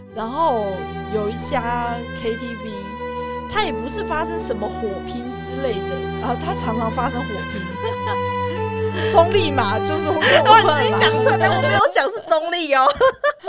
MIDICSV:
0, 0, Header, 1, 5, 480
1, 0, Start_track
1, 0, Key_signature, 1, "minor"
1, 0, Tempo, 875912
1, 65, Time_signature, 3, 2, 24, 8
1, 1024, Tempo, 846262
1, 2464, Tempo, 833333
1, 6719, End_track
2, 0, Start_track
2, 0, Title_t, "Violin"
2, 0, Program_c, 0, 40
2, 66, Note_on_c, 0, 79, 88
2, 790, Note_on_c, 0, 83, 82
2, 798, Note_off_c, 0, 79, 0
2, 1026, Note_on_c, 0, 84, 81
2, 1034, Note_off_c, 0, 83, 0
2, 1499, Note_off_c, 0, 84, 0
2, 1502, Note_on_c, 0, 83, 89
2, 1987, Note_on_c, 0, 81, 87
2, 1996, Note_off_c, 0, 83, 0
2, 2458, Note_off_c, 0, 81, 0
2, 2461, Note_on_c, 0, 78, 82
2, 2948, Note_on_c, 0, 79, 100
2, 2957, Note_off_c, 0, 78, 0
2, 3671, Note_on_c, 0, 83, 95
2, 3680, Note_off_c, 0, 79, 0
2, 3914, Note_on_c, 0, 84, 95
2, 3923, Note_off_c, 0, 83, 0
2, 4381, Note_off_c, 0, 84, 0
2, 4384, Note_on_c, 0, 83, 116
2, 4856, Note_on_c, 0, 81, 110
2, 4865, Note_off_c, 0, 83, 0
2, 5345, Note_on_c, 0, 79, 115
2, 5354, Note_off_c, 0, 81, 0
2, 5827, Note_on_c, 0, 81, 127
2, 5836, Note_off_c, 0, 79, 0
2, 6540, Note_off_c, 0, 81, 0
2, 6544, Note_on_c, 0, 84, 127
2, 6719, Note_off_c, 0, 84, 0
2, 6719, End_track
3, 0, Start_track
3, 0, Title_t, "Viola"
3, 0, Program_c, 1, 41
3, 61, Note_on_c, 1, 67, 64
3, 764, Note_off_c, 1, 67, 0
3, 789, Note_on_c, 1, 71, 65
3, 1025, Note_on_c, 1, 72, 72
3, 1034, Note_off_c, 1, 71, 0
3, 1505, Note_off_c, 1, 72, 0
3, 1510, Note_on_c, 1, 71, 69
3, 1983, Note_on_c, 1, 69, 71
3, 1992, Note_off_c, 1, 71, 0
3, 2466, Note_on_c, 1, 66, 74
3, 2475, Note_off_c, 1, 69, 0
3, 2944, Note_off_c, 1, 66, 0
3, 2948, Note_on_c, 1, 67, 72
3, 3667, Note_on_c, 1, 71, 74
3, 3676, Note_off_c, 1, 67, 0
3, 3911, Note_on_c, 1, 72, 90
3, 3919, Note_off_c, 1, 71, 0
3, 4378, Note_off_c, 1, 72, 0
3, 4381, Note_on_c, 1, 71, 83
3, 4860, Note_on_c, 1, 69, 87
3, 4868, Note_off_c, 1, 71, 0
3, 5339, Note_on_c, 1, 67, 105
3, 5348, Note_off_c, 1, 69, 0
3, 5814, Note_off_c, 1, 67, 0
3, 5818, Note_on_c, 1, 69, 96
3, 6543, Note_on_c, 1, 72, 108
3, 6552, Note_off_c, 1, 69, 0
3, 6719, Note_off_c, 1, 72, 0
3, 6719, End_track
4, 0, Start_track
4, 0, Title_t, "Violin"
4, 0, Program_c, 2, 40
4, 61, Note_on_c, 2, 67, 65
4, 777, Note_on_c, 2, 71, 61
4, 785, Note_off_c, 2, 67, 0
4, 1017, Note_on_c, 2, 72, 63
4, 1025, Note_off_c, 2, 71, 0
4, 1495, Note_off_c, 2, 72, 0
4, 1499, Note_on_c, 2, 71, 71
4, 1985, Note_on_c, 2, 69, 59
4, 1993, Note_off_c, 2, 71, 0
4, 2464, Note_on_c, 2, 66, 63
4, 2473, Note_off_c, 2, 69, 0
4, 2939, Note_on_c, 2, 67, 78
4, 2948, Note_off_c, 2, 66, 0
4, 3671, Note_on_c, 2, 71, 69
4, 3680, Note_off_c, 2, 67, 0
4, 3902, Note_on_c, 2, 72, 76
4, 3911, Note_off_c, 2, 71, 0
4, 4376, Note_off_c, 2, 72, 0
4, 4380, Note_on_c, 2, 71, 94
4, 4861, Note_on_c, 2, 69, 82
4, 4870, Note_off_c, 2, 71, 0
4, 5350, Note_on_c, 2, 67, 87
4, 5359, Note_off_c, 2, 69, 0
4, 5815, Note_on_c, 2, 69, 105
4, 5824, Note_off_c, 2, 67, 0
4, 6525, Note_off_c, 2, 69, 0
4, 6528, Note_on_c, 2, 72, 98
4, 6719, Note_off_c, 2, 72, 0
4, 6719, End_track
5, 0, Start_track
5, 0, Title_t, "Cello"
5, 0, Program_c, 3, 42
5, 66, Note_on_c, 3, 40, 48
5, 1500, Note_on_c, 3, 39, 51
5, 1508, Note_off_c, 3, 40, 0
5, 2939, Note_on_c, 3, 40, 63
5, 2948, Note_off_c, 3, 39, 0
5, 4383, Note_on_c, 3, 43, 70
5, 4391, Note_off_c, 3, 40, 0
5, 5811, Note_off_c, 3, 43, 0
5, 5815, Note_on_c, 3, 45, 79
5, 6719, Note_off_c, 3, 45, 0
5, 6719, End_track
0, 0, End_of_file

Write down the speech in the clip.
然后有一家 KTV，它也不是发生什么火拼之类的，啊，它常常发生火拼。中立嘛，就是哇，乱嘛，你自己讲出来，但我没有讲是中立哦。